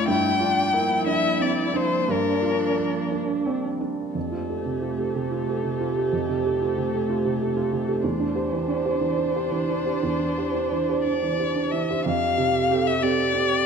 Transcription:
0.00 0.11 F2 medium
0.00 0.11 C4 soft
0.00 0.11 D4 medium
0.00 0.11 F4 soft
0.00 0.11 A4 medium
0.07 2.05 G2 medium
0.07 4.11 F3 medium
0.07 4.15 A#3 medium
0.07 0.39 E4 medium
0.07 4.11 D5 medium
0.07 1.05 G5 medium
0.39 0.74 D4 medium
0.39 0.94 F4 medium
0.72 2.08 E4 medium
0.72 1.27 A#4 medium
1.06 1.61 D4 soft
1.06 1.43 E5 medium
1.40 1.74 C4 soft
1.40 1.78 D5 medium
1.74 2.29 D4 soft
1.74 2.13 C5 medium
2.08 4.11 G2 medium
2.08 3.61 D4 medium
2.08 3.14 A#4 medium
2.43 2.98 F4 soft
2.77 3.33 A#4 soft
3.12 3.67 D4 soft
3.46 3.81 C4 soft
3.81 4.15 D4 soft
4.15 6.08 F2 soft
4.15 8.00 A3 medium
4.15 8.00 G4 soft
4.15 8.00 A4 soft
4.15 8.00 C5 soft
4.32 4.59 F4 soft
4.49 4.64 G4 soft
4.49 4.64 A4 soft
4.66 4.92 C3 soft
4.82 5.08 F4 soft
4.98 5.13 G4 soft
4.98 5.13 A4 soft
5.15 5.41 C3 soft
5.31 5.57 F4 soft
5.47 5.62 G4 soft
5.47 5.62 A4 soft
5.64 5.90 C3 soft
5.80 6.06 F4 soft
5.97 6.11 G4 soft
5.97 6.11 A4 soft
6.13 8.00 F2 soft
6.29 6.54 C3 soft
6.45 6.59 G4 soft
6.45 6.59 A4 soft
6.62 6.87 F4 soft
6.78 7.03 C3 soft
6.94 7.08 G4 soft
6.94 7.08 A4 soft
7.10 7.35 F4 soft
7.25 7.50 C3 soft
7.41 7.55 G4 soft
7.41 7.55 A4 soft
7.57 7.82 F4 soft
7.73 7.98 C3 soft
7.88 8.02 G4 soft
7.88 8.02 A4 soft
8.03 9.97 E2 soft
8.03 12.05 C4 medium
8.03 11.81 D4 medium
8.03 12.01 G4 medium
8.03 11.00 C5 medium
8.03 12.05 D5 medium
8.20 8.45 D4 soft
8.35 8.50 G4 soft
8.35 8.50 C5 soft
8.52 8.78 E3 soft
8.68 8.94 D4 soft
8.85 8.99 G4 soft
8.85 8.99 C5 soft
9.01 9.27 E3 soft
9.18 9.44 D4 soft
9.36 9.50 G4 soft
9.36 9.50 C5 soft
9.52 9.78 E3 soft
9.69 9.95 D4 soft
9.86 10.00 G4 soft
9.86 10.00 C5 soft
10.03 12.02 E2 soft
10.20 10.46 E3 soft
10.37 10.52 G4 soft
10.37 10.52 C5 soft
10.54 10.81 D4 soft
10.72 10.98 E3 soft
10.89 11.03 G4 soft
10.89 11.03 C5 soft
11.03 11.32 D4 soft
11.03 11.73 D5 medium
11.23 11.49 E3 soft
11.39 11.54 G4 soft
11.39 11.54 C5 soft
11.55 11.82 D4 soft
11.71 11.99 E3 soft
11.71 12.05 E5 medium
11.90 12.04 G4 soft
11.90 12.04 C5 soft
12.05 13.65 F2 medium
12.05 13.65 C4 medium
12.05 13.65 G4 medium
12.05 13.65 A4 medium
12.05 12.88 F5 medium
12.38 12.90 C3 soft
12.71 12.99 C4 soft
12.71 13.00 G4 soft
12.71 13.00 A4 medium
12.87 13.04 E5 medium
13.03 13.31 C4 soft
13.03 13.32 G4 soft
13.03 13.32 A4 medium
13.03 13.65 D5 medium
13.34 13.65 C4 soft

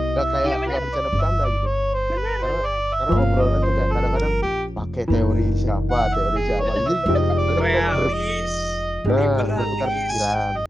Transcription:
0.00 1.08 C2 medium
0.00 3.09 G3 medium
0.00 3.13 B3 medium
0.00 3.15 E4 medium
0.00 0.20 D#5 medium
0.19 0.48 E5 medium
0.46 0.69 G4 medium
0.68 0.97 B4 medium
0.95 1.23 D5 medium
1.13 3.07 G1 medium
1.21 1.46 E5 medium
1.44 1.67 D5 medium
1.66 1.95 C#5 medium
1.94 2.19 C5 medium
2.18 2.44 B4 medium
2.43 2.67 C5 medium
2.65 2.95 D5 medium
2.93 3.20 E5 medium
3.09 4.39 G1 medium
3.09 5.07 F3 soft
3.15 5.10 A#3 soft
3.15 3.42 F5 medium
3.20 5.12 C#4 medium
3.41 3.65 D#5 medium
3.64 3.93 C5 medium
3.92 4.18 A4 medium
4.16 4.42 A#4 medium
4.42 4.74 A#1 soft
4.42 4.63 G4 medium
4.77 5.07 F1 medium
5.08 6.72 F#1 medium
5.08 7.06 E3 medium
5.08 7.08 A#3 medium
5.13 7.08 D#4 medium
5.91 6.15 F#5 medium
6.14 6.39 E5 medium
6.37 6.61 G#4 medium
6.60 6.89 C#5 medium
6.76 7.05 C2 medium
6.88 7.17 E5 medium
7.06 8.99 F1 medium
7.06 10.66 F3 soft
7.06 9.04 G#3 soft
7.06 9.06 D#4 medium
7.06 9.08 G4 medium
7.15 7.39 D#5 medium
7.38 7.62 D5 medium
7.61 7.90 A#4 medium
7.88 8.15 D5 medium
8.13 9.08 D#5 medium
9.05 10.66 G#1 medium
9.05 10.66 G#3 soft
9.05 10.66 D#4 soft
9.09 10.66 G4 soft
9.59 9.87 A#5 medium
9.86 10.12 G5 medium
10.11 10.36 G#5 medium
10.35 10.58 G5 medium
10.56 10.66 D#5 medium

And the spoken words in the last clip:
Nggak kayak Iya, benar. nggak bercanda-bercanda gitu. Benar, Karena benar. karena obrolan tuh kayak kadang-kadang pakai teori siapa, teori siapa. Jadi kita ber- Realis, nah, bertukar pikiran.